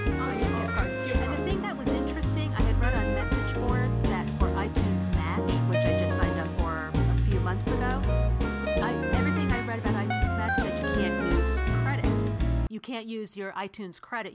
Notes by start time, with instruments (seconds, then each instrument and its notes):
Already playing: alto saxophone G#4
0.05 upright bass D#2, trombone section C#3 D#3 C#4 F4, hollow-body jazz guitar D#3 F#3 C#4 F4, grand piano F#3 C#4 D#4 F4 A#4, kick, ride
0.12 alto saxophone F#4
0.32 alto saxophone G4
0.42 upright bass F2, hollow-body jazz guitar D#3 F#3 C#4 F4, kick, snare, hi-hat pedal, ride
0.47 alto saxophone G#4
0.65 alto saxophone A#4, ride
0.77 hollow-body jazz guitar G#2 F#3 C4, upright bass G#2, trombone section C3 A#3, kick, ride
0.82 hollow-body jazz guitar F4, alto saxophone C5
1.14 upright bass D#2, hollow-body jazz guitar G#2 F#3 C4 F4, kick, snare, hi-hat pedal, ride
1.37 grand piano G#3 C#4 D#4 F4 G#4, ride
1.50 upright bass C#2, hollow-body jazz guitar C#3 F3 C4 D#4, trombone section F3 C4 C#4 D#4, kick, ride
1.86 upright bass C2, hollow-body jazz guitar C#3 F3 C4 D#4, grand piano G#3 C#4 D#4 F4 C5, kick, snare, hi-hat pedal, ride
2.10 ride
2.23 upright bass G#1, hollow-body jazz guitar C#3 F3 C4 D#4, kick, ride
2.58 upright bass F#1, hollow-body jazz guitar C#3 F3 C4 D#4, kick, snare, hi-hat pedal, ride
2.83 alto saxophone C5, ride
2.93 upright bass F1, trombone section D#3 G#3 F4, hollow-body jazz guitar F3 C4 D#4 G#4, grand piano G#3 C4 D#4 F4 C5, kick, ride
3.21 alto saxophone A#4
3.31 upright bass G#1, hollow-body jazz guitar F3 C4 D#4 G#4, kick, snare, hi-hat pedal, ride
3.54 grand piano G#3 D4 F4 F#4 A#4, ride
3.67 upright bass A#1, hollow-body jazz guitar A#2 G#3 D4 F#4, trombone section D3 A#3, kick, ride
4.04 upright bass D2, hollow-body jazz guitar A#2 G#3 D4 F#4, kick, snare, hi-hat pedal, ride
4.27 ride
4.39 upright bass D#2, trombone section D#3 A#3 C#4 D#4, hollow-body jazz guitar D#3 F#3, grand piano F#3 C#4 D#4 F4 A#4, kick, ride
4.43 hollow-body jazz guitar C#4 F4
4.76 upright bass F#2, hollow-body jazz guitar D#3 F#3 C#4 F4, kick, snare, hi-hat pedal, ride
5.12 upright bass F2, hollow-body jazz guitar D#3 F#3 C#4 F4, kick, ride
5.36 grand piano F#3 C#4 D#4 F4 A#4
5.48 upright bass A#2, hollow-body jazz guitar D#3 F#3 C#4 F4, kick, snare, hi-hat pedal, ride
5.72 alto saxophone D#5, ride
5.85 upright bass F#2, hollow-body jazz guitar D#3 F#3 C#4 F4, grand piano C#4 D#4 F4 F#4 A#4, kick, ride
6.09 alto saxophone C#5, snare
6.22 upright bass F2, hollow-body jazz guitar D#3 F#3 C#4 F4, kick, snare, hi-hat pedal, ride
6.45 ride
6.57 upright bass D#2, hollow-body jazz guitar D#3 A#3, trombone section A#3 G4, kick, ride
6.61 hollow-body jazz guitar C#4 G4
6.94 upright bass A#1, hollow-body jazz guitar D#3 A#3 C#4, kick, snare, hi-hat pedal, ride
6.99 hollow-body jazz guitar G4
7.18 ride
7.30 upright bass G#1, hollow-body jazz guitar G#3 B3 F#4 A#4, trombone section G#3 A#3 B3 F#4, kick, ride
7.67 upright bass F#1, grand piano G#3 B3 D#4 F#4 A#4, hollow-body jazz guitar G#3 B3 F#4 A#4, kick, snare, hi-hat pedal, ride
7.90 ride
8.03 upright bass A#1, hollow-body jazz guitar G#3 B3 F#4 A#4, kick, ride
8.09 alto saxophone D#5
8.30 alto saxophone F#4
8.40 upright bass C#2, hollow-body jazz guitar G#3 B3 F#4 A#4, kick, snare, hi-hat pedal, ride
8.45 alto saxophone A#4
8.63 alto saxophone D#5, snare
8.75 upright bass D#2, hollow-body jazz guitar D#3 F#3 C#4, trombone section D#3 F#3 C#4 F4, grand piano F#3 C#4 D#4 F4 A#4, kick, ride
8.80 hollow-body jazz guitar F4, alto saxophone C#5
9.03 alto saxophone C5
9.12 upright bass F#2, hollow-body jazz guitar D#3 F#3 C#4 F4, kick, snare, hi-hat pedal, ride
9.16 alto saxophone A#4
9.36 alto saxophone G#4, ride
9.48 upright bass G#2, trombone section C3 G#3 A3 F#4, hollow-body jazz guitar G#3 C4 F#4 A4, alto saxophone F#4, kick, ride
9.85 upright bass A2, hollow-body jazz guitar G#3 C4 F#4 A4, kick, snare, hi-hat pedal, ride
10.10 alto saxophone F#5
10.21 upright bass F2, hollow-body jazz guitar C#3 G#3 C4 F4, trombone section G#3 F4 C5, kick, ride
10.27 alto saxophone F5
10.49 alto saxophone G5
10.58 upright bass D#2, hollow-body jazz guitar C#3 G#3 C4 F4, kick, snare, hi-hat pedal, ride
10.63 alto saxophone D#5
10.81 grand piano F3 G#3 C4 C#4 G#4, alto saxophone C#5, ride
10.93 upright bass C#2, hollow-body jazz guitar C#3 G#3 C4 F4, kick, ride
10.99 alto saxophone C5
11.18 grand piano F3 G#3 C4 C#4 G#4, alto saxophone A#4
11.31 upright bass C2, hollow-body jazz guitar C#3 G#3 C4 F4, kick, snare, hi-hat pedal, ride
11.36 alto saxophone A4
11.57 alto saxophone F#4
11.66 upright bass A#1, hollow-body jazz guitar A#2 G#3 C#4 E4, trombone section A#3 E4, kick, ride
12.03 upright bass G#1, hollow-body jazz guitar A#2 G#3 C#4 E4, grand piano E3 G#3 A#3 C#4 G#4, kick, snare, hi-hat pedal, ride
12.27 ride
12.38 upright bass A#1, trombone section D#3 G3 C#4 E4, hollow-body jazz guitar D#3 G3 C#4 E4, kick, ride